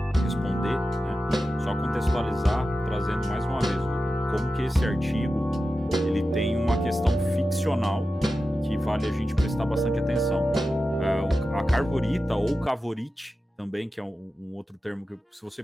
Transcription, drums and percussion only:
0.14 kick medium
0.14 closed hi-hat medium
0.92 closed hi-hat medium
1.31 snare loud
1.31 closed hi-hat medium
2.07 kick medium
2.07 closed hi-hat soft
2.45 kick loud
2.45 closed hi-hat medium
3.23 closed hi-hat medium
3.61 snare medium
3.61 closed hi-hat medium
4.37 closed hi-hat medium
4.75 kick loud
4.75 closed hi-hat medium
5.53 closed hi-hat medium
5.91 snare medium
5.91 closed hi-hat medium
6.67 kick medium
6.67 closed hi-hat soft
7.06 kick medium
7.06 closed hi-hat medium
7.83 closed hi-hat medium
8.21 snare loud
8.21 closed hi-hat medium
9.00 snare soft
9.00 closed hi-hat soft
9.38 kick loud
9.38 closed hi-hat medium
10.15 closed hi-hat medium
10.54 snare medium
10.54 closed hi-hat medium
11.31 kick medium
11.31 closed hi-hat medium
11.69 kick loud
11.69 closed hi-hat medium
12.47 closed hi-hat medium

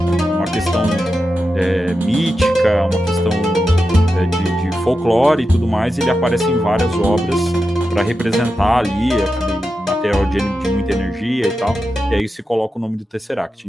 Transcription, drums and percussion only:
0.07 riq soft
0.07 tombak tek medium
0.33 riq soft
0.59 tombak tek medium
0.72 riq soft
0.84 riq medium
0.84 tombak dum medium
1.10 riq soft
1.36 riq soft
1.36 tombak tek medium
1.49 tombak ka soft
1.62 riq soft
1.62 tombak tek medium
1.88 riq medium
1.88 tombak tek medium
2.01 riq medium
2.01 tombak ka medium
2.14 riq medium
2.14 tombak tek medium
2.26 riq medium
2.26 tombak ka medium
2.39 riq medium
2.39 tombak dum medium
2.65 tombak ka soft
2.91 riq soft
2.91 tombak tek medium
3.04 riq soft
3.17 riq soft
3.17 tombak tek medium
3.43 riq soft
3.68 riq soft
3.68 tombak tek medium
3.81 riq soft
3.81 tombak ka soft
3.94 riq medium
3.94 tombak dum medium
4.20 tombak ka soft
4.46 riq soft
4.46 tombak tek medium
4.59 riq soft
4.72 riq soft
4.72 tombak tek medium
4.98 riq soft
5.23 riq medium
5.23 tombak tek medium
5.36 riq soft
5.36 tombak ka soft
5.49 riq medium
5.49 tombak dum medium
5.75 tombak ka soft
6.01 riq medium
6.01 tombak tek medium
6.13 riq soft
6.26 riq medium
6.26 tombak tek medium
6.53 riq soft
6.78 riq medium
6.78 tombak tek medium
6.91 riq soft
7.03 riq medium
7.03 tombak dum loud
7.29 riq soft
7.55 riq medium
7.55 tombak tek medium
7.68 riq soft
7.81 riq medium
7.81 tombak tek medium
8.07 riq medium
8.07 tombak tek medium
8.19 riq medium
8.19 tombak ka medium
8.32 riq medium
8.32 tombak tek medium
8.45 riq medium
8.45 tombak ka medium
8.58 tombak dum medium
8.84 tombak ka soft
9.10 tombak tek soft
9.37 tombak tek medium
9.87 tombak tek medium
10.00 tombak ka soft
10.13 tombak dum medium
10.39 tombak ka soft
10.91 tombak tek medium
11.42 tombak tek medium
11.55 tombak ka soft
11.67 tombak dum medium
11.94 tombak ka soft

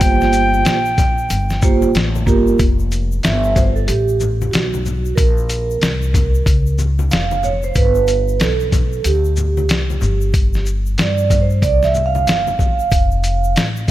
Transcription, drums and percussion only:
0.01 kick loud
0.01 closed hi-hat loud
0.01 shaker medium
0.21 snare soft
0.21 shaker soft
0.33 closed hi-hat medium
0.33 shaker medium
0.33 shaker soft
0.54 high conga soft
0.54 shaker soft
0.65 snare loud
0.65 closed hi-hat medium
0.65 shaker medium
0.85 shaker soft
0.98 kick medium
0.98 closed hi-hat medium
0.98 high conga medium
0.98 low conga medium
0.98 shaker soft
0.98 shaker medium
1.18 shaker soft
1.30 closed hi-hat medium
1.30 shaker medium
1.50 snare soft
1.50 shaker soft
1.62 kick medium
1.62 low conga medium
1.62 shaker medium
1.62 shaker soft
1.82 high conga medium
1.82 shaker soft
1.94 snare loud
1.94 closed hi-hat medium
1.94 shaker medium
2.15 high conga medium
2.15 shaker soft
2.27 kick medium
2.27 low conga medium
2.27 shaker soft
2.47 shaker soft
2.59 kick loud
2.59 closed hi-hat medium
2.59 shaker medium
2.79 shaker soft
2.91 closed hi-hat medium
2.91 shaker soft
2.91 shaker medium
3.12 shaker soft
3.23 snare loud
3.23 closed hi-hat soft
3.23 shaker medium
3.44 shaker soft
3.56 kick medium
3.56 closed hi-hat medium
3.56 high conga soft
3.56 low conga medium
3.56 shaker medium
3.56 shaker soft
3.76 shaker soft
3.88 closed hi-hat medium
3.88 shaker medium
4.08 shaker medium
4.20 low conga medium
4.20 shaker medium
4.20 shaker soft
4.42 high conga medium
4.42 shaker soft
4.53 snare loud
4.53 closed hi-hat medium
4.53 shaker medium
4.74 high conga medium
4.74 shaker medium
4.86 low conga medium
4.86 shaker soft
5.05 shaker medium
5.17 kick loud
5.17 closed hi-hat loud
5.17 shaker medium
5.38 shaker soft
5.50 closed hi-hat medium
5.50 shaker medium
5.50 shaker soft
5.70 shaker soft
5.81 snare loud
5.81 closed hi-hat medium
5.81 shaker medium
6.02 shaker soft
6.14 kick medium
6.14 closed hi-hat medium
6.14 high conga soft
6.14 low conga medium
6.14 shaker medium
6.14 shaker soft
6.35 shaker soft
6.46 kick medium
6.46 closed hi-hat medium
6.46 shaker medium
6.66 shaker soft
6.78 low conga medium
6.78 shaker soft
6.99 high conga medium
6.99 shaker soft
7.11 snare loud
7.11 closed hi-hat medium
7.11 shaker medium
7.31 high conga medium
7.31 shaker soft
7.43 low conga medium
7.43 shaker soft
7.63 shaker soft
7.75 kick loud
7.75 closed hi-hat medium
7.75 shaker medium
7.95 shaker soft
8.07 closed hi-hat medium
8.07 shaker soft
8.07 shaker medium
8.28 shaker soft
8.40 snare loud
8.40 closed hi-hat medium
8.40 shaker medium
8.60 shaker soft
8.72 kick medium
8.72 closed hi-hat medium
8.72 high conga medium
8.72 low conga medium
8.72 shaker soft
8.92 shaker soft
9.04 closed hi-hat medium
9.04 shaker medium
9.25 shaker soft
9.36 low conga medium
9.36 shaker medium
9.36 shaker soft
9.57 high conga medium
9.57 shaker soft
9.69 snare loud
9.69 closed hi-hat medium
9.69 shaker medium
9.90 high conga medium
9.90 shaker soft
10.01 low conga medium
10.01 shaker soft
10.21 shaker soft
10.34 kick loud
10.34 closed hi-hat loud
10.34 shaker medium
10.53 snare soft
10.53 shaker soft
10.66 shaker medium
10.66 shaker soft
10.86 shaker soft
10.98 snare loud
10.98 closed hi-hat medium
10.98 shaker medium
11.18 shaker soft
11.30 kick medium
11.30 closed hi-hat medium
11.30 high conga soft
11.30 low conga medium
11.30 shaker medium
11.30 shaker soft
11.50 shaker soft
11.62 kick medium
11.62 closed hi-hat medium
11.62 shaker medium
11.82 snare soft
11.82 shaker soft
11.95 low conga medium
11.95 shaker soft
12.15 high conga medium
12.15 shaker soft
12.27 snare loud
12.27 closed hi-hat medium
12.27 shaker medium
12.47 high conga medium
12.47 shaker soft
12.59 kick medium
12.59 low conga medium
12.59 shaker soft
12.79 shaker soft
12.91 kick loud
12.91 closed hi-hat loud
12.91 shaker medium
13.11 shaker soft
13.23 closed hi-hat medium
13.23 shaker soft
13.23 shaker medium
13.44 shaker soft
13.56 snare loud
13.56 closed hi-hat medium
13.56 shaker medium
13.76 shaker soft

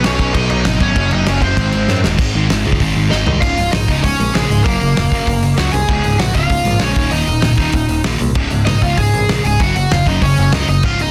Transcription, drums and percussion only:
0.04 snare loud
0.04 crash medium
0.19 kick medium
0.19 crash medium
0.34 kick loud
0.34 crash medium
0.50 crash medium
0.65 snare loud
0.65 crash medium
0.80 kick medium
0.80 crash medium
0.96 kick loud
0.96 crash medium
1.11 crash medium
1.26 snare loud
1.26 crash medium
1.42 kick medium
1.42 crash medium
1.57 kick loud
1.57 crash medium
1.72 crash medium
1.88 snare medium
2.04 snare loud
2.19 kick loud
2.19 crash loud
2.50 snare loud
2.50 open hi-hat medium
2.72 kick medium
2.80 kick loud
2.80 open hi-hat medium
3.12 snare medium
3.27 floor tom medium
3.42 kick loud
3.42 crash loud
3.58 open hi-hat medium
3.73 snare loud
3.73 open hi-hat medium
3.88 kick medium
3.88 open hi-hat medium
4.04 kick medium
4.04 open hi-hat medium
4.20 open hi-hat medium
4.35 snare loud
4.35 open hi-hat medium
4.51 open hi-hat medium
4.66 kick loud
4.66 open hi-hat medium
4.81 open hi-hat medium
4.97 snare loud
4.97 open hi-hat medium
5.12 kick medium
5.12 open hi-hat medium
5.27 kick loud
5.27 open hi-hat medium
5.43 open hi-hat medium
5.57 snare loud
5.57 open hi-hat medium
5.73 open hi-hat medium
5.89 kick loud
5.89 crash medium
6.04 open hi-hat medium
6.19 snare loud
6.19 open hi-hat medium
6.35 kick medium
6.35 open hi-hat medium
6.50 kick medium
6.50 open hi-hat medium
6.65 open hi-hat medium
6.79 snare loud
6.79 open hi-hat medium
6.96 kick loud
6.96 open hi-hat medium
7.11 open hi-hat medium
7.27 open hi-hat medium
7.42 snare loud
7.42 open hi-hat medium
7.57 kick medium
7.57 open hi-hat medium
7.73 kick medium
7.73 open hi-hat medium
7.89 open hi-hat medium
8.04 snare loud
8.04 open hi-hat medium
8.19 open hi-hat medium
8.35 kick loud
8.35 crash loud
8.51 open hi-hat medium
8.67 snare loud
8.67 open hi-hat medium
8.82 kick medium
8.82 open hi-hat medium
8.97 kick medium
8.97 open hi-hat medium
9.13 open hi-hat medium
9.29 snare loud
9.29 open hi-hat medium
9.45 open hi-hat medium
9.60 kick loud
9.60 open hi-hat medium
9.76 open hi-hat medium
9.91 snare loud
9.91 open hi-hat medium
10.06 kick medium
10.06 open hi-hat medium
10.22 kick loud
10.22 open hi-hat medium
10.37 open hi-hat medium
10.52 snare loud
10.52 open hi-hat medium
10.68 open hi-hat medium
10.83 kick loud
10.83 crash loud
10.99 open hi-hat medium

